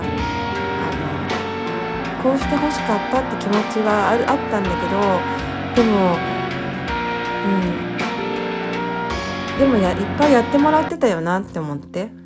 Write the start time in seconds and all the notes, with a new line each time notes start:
Already playing: F#2 C#3 F#3 A#3 C#4 F#4 A4 C#5 F#5 C#6
0.16 F#1 F#2 C#3 F#3 A#3 C#4 F#4 A#4 C#5 F#5 C#6, kick, crash
0.54 F#1, ride
0.92 F#1, kick, ride
1.28 F#2 C#3 F#3 A#3 C#4 F#4 A4, snare, ride
1.67 A1, ride
2.05 ride
2.41 A#1 A#2 F3 A#3 D4 F4 G4 A#4 D5 F5 D6, kick, ride
2.78 A#1, ride
3.15 A#1, kick, ride
3.53 A#2 F3 A#3 D4 F4 G4 A#4, snare, ride
3.90 F1, ride
4.28 A4, ride
4.64 F#1 F#2 C#3 F#3 A#3 C#4 F#4 A#4 C#5 F#5 C#6, kick, ride
5.01 F#1, ride
5.39 F#1, kick, ride
5.76 F#2 C#3 F#3 A#3 C#4 F#4, snare, ride
6.14 C2, ride
6.51 ride
6.87 A#1 A#2 F3 A#3 D4 F4 A#4 D5 F5 D6, kick, ride
7.25 A#1, ride
7.62 A#1, kick, ride
7.99 A#2 F3 A#3 D4 F4 A#4, snare, ride
8.03 A4
8.09 A#4
8.18 A4
8.35 A#1, ride
8.73 A#4, ride
9.10 F#1 F#2 C#3 F#3 A#3 C#4 F#4 C#5 F#5 A#5, kick, crash
9.47 F#1, ride
9.84 F#1, kick, ride
10.21 F#2 C#3 F#3 A#3 C#4 F#4 A#4, snare, ride
10.58 F#1, ride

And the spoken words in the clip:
あのこうしてほしかったって気持ちはあったんだけどでもうん。でもやいっぱいやってもらってたよなって思って。